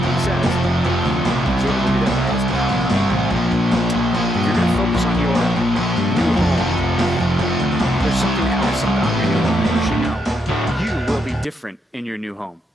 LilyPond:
<<
  \new Staff \with { instrumentName = "Distorted electric guitar" } { \clef bass \time 4/4 \key d \minor \tempo 4 = 147 <f, c f>4 <f, c f>8 <c f>8 <f, c f>4 <f, c f>8 <c g c'>8 | <c g c'>4 <c g c'>8 <g c'>8 <c g c'>4 <c g c'>8 <g c'>8 | <bes, f bes>4 <bes, f bes>8 <f bes>8 <bes, f bes>4 <bes, f bes>8 <f bes>8 | <bes, f bes>4 <bes, f bes>8 <f bes>8 <bes, f bes>4 <bes, f bes>8 <f, c f>8 |
<f, c f>4 <f, c f>8 <c f>8 <f, c f>4 <f, c f>8 <c g c'>8 | <c g c'>4 <c g c'>8 <g c'>8 <a, e a>4 <a, e a>8 <e a>8 | <d, a, d>8 r4 <d, a, d>8 r2 | }
  \new Staff \with { instrumentName = "Picked electric bass" } { \clef bass \time 4/4 \key d \minor f,,8 f,,8 f,,8 f,,8 f,,8 d,8 bes,,8 c,8 | c,8 c,8 c,8 c,8 c,8 bes,,8 g,,8 a,,8 | bes,,8 bes,,8 bes,,8 bes,,8 bes,,8 g,8 f,8 bes,,8 | bes,,8 bes,,8 bes,,8 bes,,8 bes,,8 g,8 e,,8 f,,8 |
f,,8 f,,8 f,,8 f,,8 f,,8 d,8 c,8 c,8 | c,8 c,8 c,8 c,8 a,,8 g,8 e,8 e,,8 | d,,8 d,,8 d,,4 c,8 d,,8 d,,8 d,,8 | }
  \new DrumStaff \with { instrumentName = "Drums" } \drummode { \time 4/4 cymc8 <cymc bd>8 <cymc sn>8 cymc8 cymc8 <cymc sn>8 <cymc sn>8 <cymc bd>8 | cymc8 <cymc bd>8 <cymc sn>8 cymc8 cymc8 <cymc sn>16 sn16 <cymc sn>8 <cymc bd>8 | <cymc bd>8 <cymc bd>8 <cymc sn>8 cymc8 cymc8 cymc16 sn16 <cymc sn>8 <cymc bd>8 | <cymc bd>8 <cymc bd>8 <cymc sn>8 cymc8 cymc8 <cymc sn>8 <cymc sn>8 <cymc bd>8 |
cymc8 <cymc bd>8 <cymc sn>8 cymc8 cymc8 cymc16 sn16 <cymc sn>8 <cymc bd>8 | cymc8 <cymc bd>8 <cymc sn>8 cymc8 cymc8 <cymc sn>16 sn16 sn8 sn16 sn16 | <bd cymr>8 cymr8 <cymr sn>8 cymr8 cymr8 cymr8 <cymr sn>8 cymr8 | }
>>